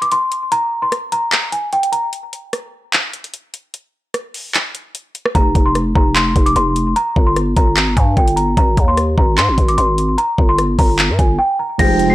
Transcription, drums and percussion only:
0.02 closed hi-hat medium
0.12 closed hi-hat medium
0.32 closed hi-hat medium
0.52 closed hi-hat medium
0.92 cross-stick medium
0.92 closed hi-hat medium
1.12 closed hi-hat medium
1.32 clap loud
1.32 closed hi-hat medium
1.52 closed hi-hat medium
1.73 closed hi-hat medium
1.83 closed hi-hat medium
1.93 closed hi-hat medium
2.13 closed hi-hat medium
2.33 closed hi-hat medium
2.53 cross-stick medium
2.53 closed hi-hat medium
2.93 clap loud
2.93 closed hi-hat medium
3.13 closed hi-hat medium
3.24 closed hi-hat medium
3.34 closed hi-hat medium
3.54 closed hi-hat medium
3.74 closed hi-hat medium
4.14 cross-stick medium
4.14 closed hi-hat medium
4.34 open hi-hat medium
4.54 clap loud
4.54 closed hi-hat medium
4.75 closed hi-hat medium
4.95 closed hi-hat medium
5.15 closed hi-hat medium
5.26 cross-stick loud
5.35 kick loud
5.35 closed hi-hat medium
5.55 kick medium
5.55 closed hi-hat medium
5.75 cross-stick medium
5.75 closed hi-hat medium
5.95 kick medium
6.16 clap loud
6.16 closed hi-hat medium
6.36 kick loud
6.36 closed hi-hat medium
6.46 closed hi-hat medium
6.56 closed hi-hat medium
6.76 closed hi-hat medium
6.96 closed hi-hat medium
7.16 kick medium
7.36 cross-stick medium
7.36 closed hi-hat medium
7.57 kick medium
7.57 closed hi-hat medium
7.77 clap loud
7.77 closed hi-hat medium
7.97 kick loud
7.97 closed hi-hat medium
8.17 kick medium
8.17 closed hi-hat soft
8.28 closed hi-hat medium
8.37 closed hi-hat medium
8.57 kick loud
8.57 closed hi-hat medium
8.77 kick medium
8.77 closed hi-hat medium
8.97 cross-stick medium
8.97 closed hi-hat medium
9.18 kick medium
9.38 clap loud
9.38 closed hi-hat medium
9.58 kick loud
9.58 closed hi-hat medium
9.68 closed hi-hat medium
9.78 closed hi-hat medium
9.98 closed hi-hat medium
10.18 closed hi-hat medium
10.38 kick medium
10.58 cross-stick medium
10.58 closed hi-hat medium
10.79 kick medium
10.79 open hi-hat medium
10.99 clap loud
10.99 closed hi-hat medium
11.19 kick loud
11.19 closed hi-hat medium
11.79 kick loud
11.79 closed hi-hat medium
11.79 crash loud
11.99 closed hi-hat medium

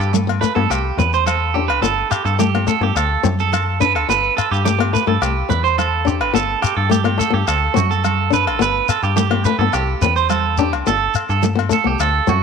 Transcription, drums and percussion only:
0.00 shekere soft
0.14 high conga medium
0.14 shekere medium
0.29 low agogo medium
0.43 muted conga soft
0.43 shekere medium
0.71 muted conga soft
0.71 low agogo medium
0.71 shekere medium
0.99 high conga medium
0.99 shekere medium
1.13 shekere soft
1.27 high conga medium
1.27 low agogo medium
1.27 shekere medium
1.70 low agogo medium
1.83 muted conga soft
1.83 shekere medium
2.11 low agogo medium
2.11 shekere medium
2.26 shekere soft
2.40 high conga medium
2.40 shekere medium
2.55 low agogo medium
2.67 muted conga soft
2.67 shekere medium
2.96 muted conga soft
2.96 low agogo medium
2.96 shekere medium
3.24 muted conga soft
3.24 high conga medium
3.24 shekere medium
3.39 shekere soft
3.53 high conga medium
3.53 low agogo medium
3.53 shekere medium
3.81 shekere medium
3.96 low agogo medium
4.10 muted conga soft
4.10 shekere medium
4.38 low agogo medium
4.38 shekere medium
4.54 shekere soft
4.66 high conga medium
4.66 shekere medium
4.80 low agogo medium
4.95 shekere medium
5.22 muted conga soft
5.22 low agogo medium
5.22 shekere medium
5.50 muted conga soft
5.50 high conga medium
5.50 shekere medium
5.65 shekere soft
5.79 high conga medium
5.79 low agogo medium
5.79 shekere medium
6.08 shekere medium
6.21 low agogo medium
6.35 muted conga soft
6.35 shekere medium
6.62 low agogo medium
6.62 shekere medium
6.91 high conga medium
6.91 shekere medium
7.05 low agogo medium
7.20 muted conga soft
7.20 shekere medium
7.48 muted conga soft
7.48 low agogo medium
7.48 shekere medium
7.77 muted conga soft
7.77 high conga medium
7.77 shekere loud
7.91 shekere soft
8.04 high conga medium
8.04 low agogo medium
8.04 shekere medium
8.33 shekere medium
8.47 low agogo medium
8.61 muted conga soft
8.61 shekere medium
8.89 low agogo medium
8.89 shekere loud
9.03 shekere soft
9.17 high conga medium
9.17 shekere medium
9.31 low agogo medium
9.45 shekere loud
9.73 muted conga soft
9.73 low agogo medium
9.73 shekere medium
10.02 muted conga soft
10.02 shekere medium
10.16 shekere soft
10.30 high conga medium
10.30 low agogo medium
10.30 shekere medium
10.58 shekere medium
10.73 low agogo medium
10.86 muted conga soft
10.86 shekere medium
11.15 low agogo medium
11.15 shekere medium
11.30 shekere soft
11.43 high conga medium
11.43 shekere medium
11.59 low agogo medium
11.71 muted conga soft
11.71 shekere medium
11.99 muted conga soft
11.99 low agogo medium
11.99 shekere medium
12.27 muted conga soft
12.27 high conga medium
12.27 shekere medium

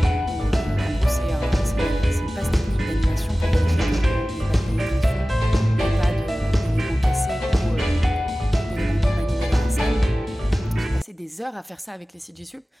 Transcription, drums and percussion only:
0.03 kick loud
0.03 closed hi-hat medium
0.03 tambourine medium
0.03 muted conga soft
0.27 open hi-hat medium
0.27 tambourine medium
0.27 high conga medium
0.40 tambourine soft
0.53 kick loud
0.53 snare loud
0.53 closed hi-hat medium
0.53 tambourine loud
0.53 muted conga soft
0.67 high conga medium
0.78 open hi-hat medium
0.78 tambourine medium
0.78 muted conga soft
0.78 low conga medium
1.01 kick loud
1.01 closed hi-hat medium
1.01 tambourine medium
1.01 muted conga soft
1.16 tambourine soft
1.28 open hi-hat medium
1.28 tambourine medium
1.28 muted conga soft
1.42 high conga medium
1.52 kick loud
1.52 snare loud
1.52 closed hi-hat medium
1.52 tambourine loud
1.52 muted conga soft
1.65 high conga medium
1.78 open hi-hat medium
1.78 tambourine medium
1.78 low conga medium
1.91 tambourine soft
2.03 kick loud
2.03 closed hi-hat medium
2.03 tambourine medium
2.03 muted conga soft
2.28 open hi-hat medium
2.28 tambourine medium
2.28 muted conga soft
2.28 high conga medium
2.41 tambourine soft
2.53 kick loud
2.53 snare loud
2.53 closed hi-hat medium
2.53 tambourine loud
2.67 high conga medium
2.79 open hi-hat medium
2.79 tambourine medium
2.79 muted conga soft
2.79 low conga medium
3.02 kick loud
3.02 closed hi-hat medium
3.02 tambourine medium
3.16 snare soft
3.16 tambourine soft
3.29 open hi-hat medium
3.29 tambourine medium
3.29 muted conga soft
3.41 tambourine soft
3.41 high conga medium
3.53 kick loud
3.53 snare medium
3.53 tambourine loud
3.66 snare medium
3.66 high conga medium
3.79 snare loud
3.79 tambourine medium
3.79 muted conga soft
3.79 low conga medium
3.91 snare medium
3.91 tambourine soft
4.04 kick loud
4.04 closed hi-hat medium
4.04 tambourine medium
4.28 open hi-hat medium
4.28 tambourine medium
4.28 high conga medium
4.41 tambourine soft
4.54 kick loud
4.54 snare loud
4.54 closed hi-hat medium
4.54 tambourine loud
4.54 muted conga soft
4.68 high conga medium
4.80 open hi-hat medium
4.80 tambourine medium
4.80 muted conga soft
4.80 low conga medium
5.02 kick loud
5.02 closed hi-hat medium
5.02 tambourine medium
5.16 tambourine soft
5.29 open hi-hat medium
5.29 tambourine medium
5.41 tambourine soft
5.41 high conga medium
5.53 kick loud
5.53 snare loud
5.53 closed hi-hat medium
5.53 tambourine loud
5.65 high conga medium
5.79 open hi-hat medium
5.79 tambourine medium
5.79 muted conga soft
5.79 low conga medium
6.03 kick loud
6.03 closed hi-hat medium
6.03 tambourine medium
6.28 open hi-hat medium
6.28 tambourine medium
6.28 high conga medium
6.53 kick loud
6.53 snare loud
6.53 closed hi-hat medium
6.53 tambourine loud
6.67 high conga medium
6.79 open hi-hat medium
6.79 tambourine medium
6.79 muted conga soft
6.79 low conga medium
7.02 kick loud
7.02 closed hi-hat medium
7.02 tambourine medium
7.02 muted conga soft
7.16 tambourine soft
7.29 open hi-hat medium
7.29 tambourine medium
7.29 muted conga soft
7.41 high conga medium
7.53 kick loud
7.53 snare loud
7.53 closed hi-hat medium
7.53 tambourine loud
7.65 high conga medium
7.78 open hi-hat medium
7.78 tambourine medium
7.78 muted conga soft
7.78 low conga medium
8.02 kick loud
8.02 closed hi-hat medium
8.02 tambourine medium
8.02 muted conga soft
8.28 open hi-hat medium
8.28 tambourine medium
8.28 muted conga soft
8.28 high conga medium
8.40 tambourine soft
8.53 kick loud
8.53 snare loud
8.53 closed hi-hat medium
8.53 tambourine loud
8.67 high conga medium
8.79 open hi-hat medium
8.79 tambourine medium
8.79 low conga medium
9.02 kick loud
9.02 closed hi-hat medium
9.02 tambourine medium
9.28 open hi-hat medium
9.28 tambourine medium
9.28 muted conga soft
9.41 high conga medium
9.52 kick loud
9.52 snare loud
9.52 closed hi-hat medium
9.52 tambourine medium
9.52 muted conga soft
9.65 high conga medium
9.78 open hi-hat medium
9.78 tambourine medium
9.78 low conga medium
10.03 kick loud
10.03 closed hi-hat medium
10.03 tambourine medium
10.27 open hi-hat medium
10.27 tambourine medium
10.27 high conga medium
10.52 kick loud
10.52 snare loud
10.52 closed hi-hat medium
10.52 tambourine loud
10.52 muted conga soft
10.66 high conga medium
10.78 open hi-hat medium
10.78 tambourine medium
10.78 muted conga soft
10.78 low conga medium

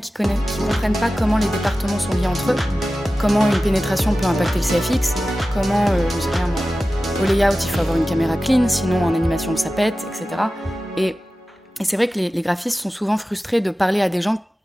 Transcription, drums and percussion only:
0.24 kick loud
0.24 closed hi-hat loud
0.24 tambourine soft
0.36 closed hi-hat soft
0.36 tambourine soft
0.48 open hi-hat loud
0.48 ride medium
0.48 tambourine medium
0.59 closed hi-hat soft
0.59 tambourine soft
0.71 kick loud
0.71 clap loud
0.71 closed hi-hat medium
0.71 tambourine soft
0.83 closed hi-hat soft
0.83 tambourine soft
0.94 open hi-hat loud
0.94 ride medium
0.94 tambourine medium
1.06 closed hi-hat soft
1.06 tambourine soft
1.18 kick loud
1.18 closed hi-hat loud
1.18 tambourine soft
1.30 closed hi-hat soft
1.30 tambourine soft
1.41 open hi-hat loud
1.41 ride medium
1.41 tambourine medium
1.53 closed hi-hat soft
1.53 tambourine soft
1.65 kick loud
1.65 clap loud
1.65 closed hi-hat loud
1.65 tambourine soft
1.77 closed hi-hat soft
1.77 tambourine soft
1.88 open hi-hat medium
1.88 ride medium
1.88 tambourine medium
2.00 closed hi-hat soft
2.00 tambourine soft
2.12 kick loud
2.12 closed hi-hat loud
2.12 tambourine soft
2.23 closed hi-hat soft
2.23 tambourine soft
2.35 open hi-hat loud
2.35 ride medium
2.35 tambourine medium
2.47 closed hi-hat soft
2.47 tambourine soft
2.58 kick loud
2.58 clap loud
2.58 closed hi-hat medium
2.58 tambourine soft
2.70 closed hi-hat soft
2.70 tambourine soft
2.82 clap soft
2.82 open hi-hat loud
2.82 ride medium
2.82 tambourine medium
2.94 closed hi-hat soft
2.94 tambourine soft
3.05 kick loud
3.05 closed hi-hat loud
3.05 tambourine soft
3.17 closed hi-hat soft
3.17 tambourine soft
3.29 open hi-hat loud
3.29 ride medium
3.29 tambourine medium
3.41 closed hi-hat soft
3.41 tambourine soft
3.52 kick loud
3.52 clap loud
3.52 closed hi-hat loud
3.52 tambourine soft
3.64 closed hi-hat soft
3.64 tambourine soft
3.76 open hi-hat medium
3.76 ride medium
3.76 tambourine medium
3.87 closed hi-hat soft
3.87 tambourine soft
3.99 kick loud
3.99 closed hi-hat medium
3.99 tambourine soft
4.11 closed hi-hat soft
4.11 tambourine soft
4.23 open hi-hat loud
4.23 ride medium
4.23 tambourine medium
4.34 closed hi-hat soft
4.34 tambourine soft
4.46 kick loud
4.46 clap loud
4.46 closed hi-hat medium
4.46 tambourine soft
4.58 closed hi-hat soft
4.58 tambourine soft
4.69 open hi-hat loud
4.69 ride medium
4.69 tambourine medium
4.81 closed hi-hat soft
4.81 tambourine soft
4.93 kick loud
4.93 closed hi-hat medium
4.93 tambourine soft
5.05 closed hi-hat soft
5.05 tambourine soft
5.16 open hi-hat loud
5.16 ride medium
5.16 tambourine medium
5.28 closed hi-hat soft
5.28 tambourine soft
5.40 kick loud
5.40 clap loud
5.40 closed hi-hat medium
5.40 tambourine soft
5.52 closed hi-hat soft
5.52 tambourine soft
5.63 open hi-hat loud
5.63 ride medium
5.63 tambourine medium
5.75 closed hi-hat soft
5.75 tambourine soft
5.87 kick loud
5.87 closed hi-hat medium
5.87 tambourine soft
5.98 closed hi-hat soft
5.98 tambourine soft
6.10 open hi-hat loud
6.10 ride medium
6.10 tambourine medium
6.22 closed hi-hat soft
6.22 tambourine soft
6.34 kick loud
6.34 clap loud
6.34 closed hi-hat medium
6.34 tambourine soft
6.45 closed hi-hat soft
6.45 tambourine soft
6.57 clap soft
6.57 open hi-hat loud
6.57 ride medium
6.57 tambourine medium
6.69 closed hi-hat soft
6.69 tambourine soft
6.80 kick loud
6.80 closed hi-hat medium
6.80 tambourine soft
6.92 closed hi-hat soft
6.92 tambourine soft
7.04 open hi-hat loud
7.04 ride medium
7.04 tambourine medium
7.16 closed hi-hat soft
7.16 tambourine soft
7.27 kick loud
7.27 clap loud
7.27 closed hi-hat medium
7.27 tambourine soft
7.39 closed hi-hat soft
7.39 tambourine soft
7.51 open hi-hat loud
7.51 ride medium
7.51 tambourine medium
7.62 closed hi-hat soft
7.62 tambourine soft
7.74 kick loud
7.74 snare loud
7.74 crash medium

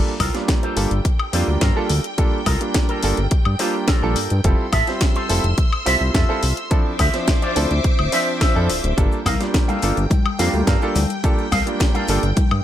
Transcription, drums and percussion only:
0.20 kick medium
0.20 open hi-hat loud
0.20 high woodblock medium
0.35 snare soft
0.35 closed hi-hat medium
0.48 kick loud
0.48 snare loud
0.48 closed hi-hat medium
0.63 closed hi-hat soft
0.77 open hi-hat loud
0.91 closed hi-hat soft
1.05 kick loud
1.05 closed hi-hat medium
1.19 high woodblock medium
1.33 open hi-hat loud
1.61 kick loud
1.61 snare loud
1.61 closed hi-hat medium
1.90 open hi-hat loud
2.04 closed hi-hat soft
2.18 kick loud
2.18 closed hi-hat medium
2.46 kick medium
2.46 open hi-hat loud
2.46 high woodblock medium
2.61 closed hi-hat medium
2.74 kick loud
2.74 snare loud
2.74 closed hi-hat medium
2.89 closed hi-hat soft
3.03 open hi-hat loud
3.17 closed hi-hat soft
3.31 kick loud
3.31 closed hi-hat medium
3.45 high woodblock medium
3.59 open hi-hat loud
3.88 kick loud
3.88 snare loud
3.88 open hi-hat medium
4.16 open hi-hat loud
4.30 closed hi-hat soft
4.44 kick loud
4.44 closed hi-hat medium
4.73 kick medium
4.73 open hi-hat loud
4.73 high woodblock medium
4.87 snare soft
4.87 closed hi-hat soft
5.01 kick loud
5.01 snare loud
5.01 closed hi-hat medium
5.16 closed hi-hat soft
5.30 open hi-hat loud
5.44 closed hi-hat soft
5.58 kick loud
5.58 closed hi-hat medium
5.73 high woodblock medium
5.86 open hi-hat loud
6.14 kick loud
6.14 snare loud
6.14 closed hi-hat medium
6.43 open hi-hat loud
6.57 closed hi-hat soft
6.71 kick loud
6.71 closed hi-hat medium
6.99 kick medium
6.99 open hi-hat loud
6.99 high woodblock medium
7.14 snare soft
7.14 closed hi-hat soft
7.28 kick loud
7.28 snare loud
7.28 closed hi-hat medium
7.42 closed hi-hat soft
7.56 open hi-hat loud
7.71 closed hi-hat soft
7.84 kick loud
7.84 closed hi-hat medium
7.99 high woodblock medium
8.12 open hi-hat loud
8.41 kick loud
8.41 snare loud
8.41 open hi-hat medium
8.70 open hi-hat loud
8.84 closed hi-hat soft
8.98 kick loud
8.98 closed hi-hat medium
8.98 cabasa soft
9.12 cabasa soft
9.26 kick medium
9.26 open hi-hat loud
9.26 high conga medium
9.26 cabasa medium
9.26 high woodblock medium
9.41 snare soft
9.41 closed hi-hat soft
9.41 cabasa soft
9.54 kick loud
9.54 snare loud
9.54 closed hi-hat medium
9.54 cabasa soft
9.69 closed hi-hat soft
9.69 high conga medium
9.69 cabasa soft
9.82 open hi-hat loud
9.82 cabasa medium
9.97 closed hi-hat soft
9.97 cabasa soft
10.10 kick loud
10.10 closed hi-hat medium
10.10 high conga medium
10.10 cabasa medium
10.26 high woodblock medium
10.39 open hi-hat loud
10.39 cabasa loud
10.53 high conga medium
10.53 cabasa soft
10.67 kick loud
10.67 snare loud
10.67 closed hi-hat medium
10.67 cabasa soft
10.82 cabasa soft
10.95 open hi-hat loud
10.95 high conga loud
10.95 cabasa medium
11.10 closed hi-hat soft
11.10 cabasa soft
11.24 kick loud
11.24 closed hi-hat medium
11.24 cabasa soft
11.38 cabasa soft
11.52 kick medium
11.52 open hi-hat loud
11.52 high conga medium
11.52 cabasa medium
11.52 high woodblock medium
11.66 closed hi-hat soft
11.66 cabasa soft
11.80 kick loud
11.80 snare loud
11.80 closed hi-hat medium
11.80 cabasa medium
11.94 closed hi-hat soft
11.94 high conga medium
11.94 cabasa soft
12.08 open hi-hat loud
12.08 cabasa medium
12.23 closed hi-hat soft
12.23 cabasa soft
12.36 kick loud
12.36 closed hi-hat medium
12.36 high conga medium
12.36 cabasa soft
12.51 high woodblock medium

